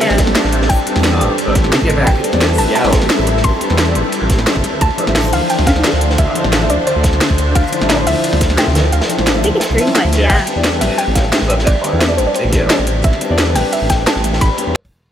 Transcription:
Already playing: G3 C4 D4 A4 B4
0.01 E5, closed hi-hat, ride
0.10 A1, snare
0.18 kick, snare, closed hi-hat, ride
0.27 snare
0.35 snare, closed hi-hat, ride
0.44 A1, snare
0.53 closed hi-hat, ride
0.61 snare
0.69 A1 G5, kick, closed hi-hat, ride
0.86 G3 C4 D4 B4, closed hi-hat, ride
0.94 E2 G3 C4 D4 B4, snare
1.04 snare, closed hi-hat, ride
1.12 G3 C4 D4 D5
1.20 A1 G3 C4 D4 B4, closed hi-hat, ride
1.38 closed hi-hat, ride
1.47 A1
1.55 kick, snare, closed hi-hat, ride
1.64 snare
1.72 snare, closed hi-hat, ride
1.81 A1, kick
1.90 closed hi-hat, ride
2.07 A1 E4 G5, kick, closed hi-hat, ride
2.15 ride
2.23 G3 C4 D4 B4, closed hi-hat, ride
2.32 E2 G3 C4 D4 D5, snare
2.41 snare, closed hi-hat, ride
2.49 G3 C4 D4 B4
2.56 A1 G3 C4 D4 A5, closed hi-hat, open hi-hat
2.61 B4
2.68 ride
2.75 A5, closed hi-hat, ride
2.84 A1, snare
2.93 kick, snare, closed hi-hat, ride
3.02 snare
3.10 snare, closed hi-hat, ride
3.19 A1, snare
3.27 closed hi-hat, ride
3.37 snare
3.44 A1 C6, kick, closed hi-hat, ride
3.60 G3 C4 D4 B4, closed hi-hat, ride
3.69 E2 G3 C4 D4 B4, snare
3.78 snare, closed hi-hat, ride
3.86 G3 C4 D4 D5
3.94 A1 G3 C4 D4 B4, closed hi-hat, ride
4.12 closed hi-hat, ride
4.21 A1
4.30 kick, snare, closed hi-hat, ride
4.39 snare
4.47 snare, closed hi-hat, ride
4.56 G1, kick
4.64 snare, closed hi-hat, ride
4.81 D2 D3 D4 C5 A5, kick, closed hi-hat, ride
4.90 ride
4.97 F3 D4 E4 C5, closed hi-hat, ride
5.06 A1 F3 D4 E4 E5, snare
5.15 snare, closed hi-hat, ride
5.23 F3 D4 E4 C5
5.30 D2 E3 F3 D4 F5, closed hi-hat, open hi-hat
5.35 C5
5.42 ride
5.50 G5, closed hi-hat, ride
5.59 D2, snare
5.66 F5, kick, snare, closed hi-hat, ride
5.76 snare
5.84 snare, closed hi-hat, ride
5.93 D2, snare
6.01 closed hi-hat, ride
6.10 snare
6.18 D2 E5, kick, closed hi-hat, ride
6.34 F3 D4 E4 C5, closed hi-hat, ride
6.43 A1 F3 D4 E4 C5, snare
6.53 snare, closed hi-hat, ride
6.60 F3 D4 E4 E5
6.69 D2 F3 D4 E4 C5 D5, closed hi-hat, ride
6.87 C5, closed hi-hat, ride
6.96 D2
7.03 kick, snare, closed hi-hat, ride
7.13 snare
7.21 snare, closed hi-hat, ride
7.30 D2, kick
7.38 closed hi-hat, ride
7.55 D2 F5, kick, closed hi-hat, ride
7.64 ride
7.71 F3 D4 E4 C5, closed hi-hat, ride
7.80 A1 F3 D4 E4 E5, snare
7.89 snare, closed hi-hat, ride
7.97 F3 D4 E4 C5
8.04 D2 F3 D4 E4 E5, closed hi-hat, open hi-hat
8.09 C5
8.15 ride
8.24 closed hi-hat, ride
8.33 D2, snare
8.41 kick, snare, closed hi-hat, ride
8.50 snare
8.58 G5, snare, closed hi-hat, ride
8.67 D2, snare
8.75 snare, closed hi-hat, ride
8.92 D2 F5, closed hi-hat, ride
9.01 snare, ride
9.08 F3 D4 E4 C5, closed hi-hat
9.17 A1 F3 D4 E4 C5, snare, ride
9.27 snare, closed hi-hat, ride
9.35 F3 D4 E4 E5
9.43 D2 F3 D4 E4 C5, closed hi-hat, ride
9.60 snare, closed hi-hat, ride
9.70 C2
9.76 F3 D4 E4, closed hi-hat, open hi-hat
9.81 E5
9.87 snare, ride
9.95 snare, closed hi-hat, ride
10.04 D2
10.13 snare, closed hi-hat, ride
10.29 A1 G5, kick, closed hi-hat, crash, ride
10.39 snare, ride
10.46 G3 C4 D4 B4, closed hi-hat, ride
10.55 E2 G3 C4 D4 D5
10.64 snare, closed hi-hat, ride
10.72 G3 C4 D4 B4
10.79 A1 G3 C4 D4 E5, snare, closed hi-hat, open hi-hat
10.84 B4
10.90 ride
10.98 G5, closed hi-hat, ride
11.07 A1
11.15 F5, kick, snare, closed hi-hat, ride
11.32 E5, snare, closed hi-hat, ride
11.41 A1, snare
11.50 snare, closed hi-hat, ride
11.59 snare
11.67 A1 D5, kick, closed hi-hat, ride
11.83 G3 C4 D4 B4, closed hi-hat, ride
11.92 E2 G3 C4 D4 B4
11.99 E5, snare, closed hi-hat, ride
12.08 G3 C4 D4 D5
12.17 A1 G3 C4 D4 B4 C5, closed hi-hat, ride
12.27 D5
12.34 C5, closed hi-hat, ride
12.44 A1
12.50 G3 C4 D4, kick, snare, closed hi-hat, ride
12.55 D5
12.70 snare, closed hi-hat, ride
12.79 A1
12.87 closed hi-hat, ride
13.04 A1 E5, kick, closed hi-hat, ride
13.13 snare, ride
13.20 G3 C4 D4 B4, closed hi-hat, ride
13.29 E2 G3 C4 D4 D5
13.38 snare, closed hi-hat, ride
13.46 G3 C4 D4 B4
13.53 A1 G3 C4 D4 G5, snare, closed hi-hat, open hi-hat
13.58 B4
13.65 ride
13.73 E5, closed hi-hat, ride
13.82 A1
13.89 G5, kick, snare, closed hi-hat, ride
14.07 A5, snare, closed hi-hat, ride
14.16 A1, snare
14.24 snare, closed hi-hat, ride
14.33 snare
14.41 A1 B5, kick, closed hi-hat, ride
14.57 G3 C4 D4 B4, closed hi-hat, ride
14.66 E2 G3 C4 D4 B4

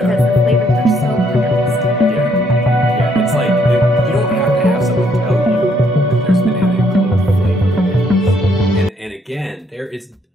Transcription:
Already playing: B3 D4 F#4 B4 F#5 C#6
0.03 F#3 D5
0.19 B2
0.36 B2
0.52 B2
0.69 B2 F#5
0.85 A3
1.02 D3 E5
1.18 F#3
1.34 B2 D5
1.51 B2
1.68 B2
1.84 B2
2.00 A3
2.17 D3
2.33 F#3
2.50 B2
2.66 B2 F#5
2.83 B2
2.99 B2 E5
3.16 A3
3.32 D3 D5
3.48 F#3
3.65 B2
3.82 B2
3.98 B2 C#5
4.15 B2
4.31 A3
4.48 D3
4.64 F#3 B4
4.81 B2
4.97 B2
5.13 B2
5.30 B2 D5
5.46 A3
5.63 F#4
5.79 B2
5.96 D3
6.12 B2
6.29 F#3
6.45 A3
6.62 F#3 G3
6.79 B2
6.95 G3
7.12 G2
7.25 G2 A4
7.39 D4
7.45 G2
7.61 G2
7.77 F#3
7.94 B2
8.10 G3
8.27 G2
8.43 G2 B4
8.60 G2
8.77 G2

